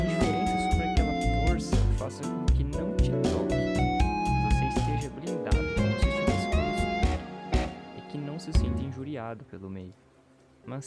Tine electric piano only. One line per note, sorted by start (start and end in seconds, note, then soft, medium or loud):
0.07 0.18 F#3 medium
0.07 0.18 D#4 medium
0.07 0.18 E4 medium
0.07 0.18 G#4 medium
0.19 0.43 F#3 medium
0.19 0.43 D#4 medium
0.19 0.44 E4 medium
0.19 0.44 G#4 medium
0.46 0.93 F#3 medium
0.46 0.93 D#4 medium
0.46 0.93 E4 medium
0.46 0.94 G#4 medium
0.96 1.72 F3 medium
0.96 1.73 C4 medium
0.96 1.72 D4 medium
0.96 1.73 A4 medium
2.23 2.48 F3 medium
2.23 2.48 B3 medium
2.23 2.48 E4 medium
2.23 2.49 A4 medium
2.73 3.09 F#3 medium
2.73 3.09 D4 medium
2.73 3.09 E4 medium
2.73 3.09 B4 medium
3.12 3.23 F#3 medium
3.12 3.24 D4 medium
3.12 3.24 E4 medium
3.12 3.24 A4 medium
3.25 3.48 F#3 medium
3.25 3.48 D4 medium
3.25 3.48 E4 medium
3.25 3.49 G4 loud
3.49 3.97 F#3 medium
3.49 3.97 D4 medium
3.49 3.97 E4 medium
3.49 3.97 B4 medium
3.99 4.76 G#3 medium
3.99 4.76 D#4 medium
3.99 4.76 F4 medium
3.99 4.76 C5 loud
5.26 5.52 A#3 medium
5.26 5.52 D4 medium
5.26 5.52 G#4 medium
5.26 5.52 B4 medium
5.77 6.13 G#3 medium
5.77 6.13 F4 medium
5.77 6.13 F#4 medium
5.77 6.13 C#5 medium
6.15 6.26 G#3 medium
6.15 6.26 F4 medium
6.15 6.27 F#4 medium
6.15 6.28 C5 medium
6.28 6.52 G#3 medium
6.28 6.51 F4 medium
6.28 6.52 F#4 medium
6.28 6.52 C#5 medium
6.53 7.00 G#3 medium
6.53 7.01 F4 medium
6.53 7.01 F#4 medium
6.53 7.01 D#5 medium
7.03 7.11 D#4 medium
7.03 7.12 F#4 medium
7.03 7.11 A#4 medium
7.52 7.61 D#4 loud
7.52 7.62 F#4 loud
7.52 7.61 A#4 medium
8.54 8.78 G#3 medium
8.54 8.78 F4 medium
8.54 8.78 F#4 medium
8.54 8.78 C#5 medium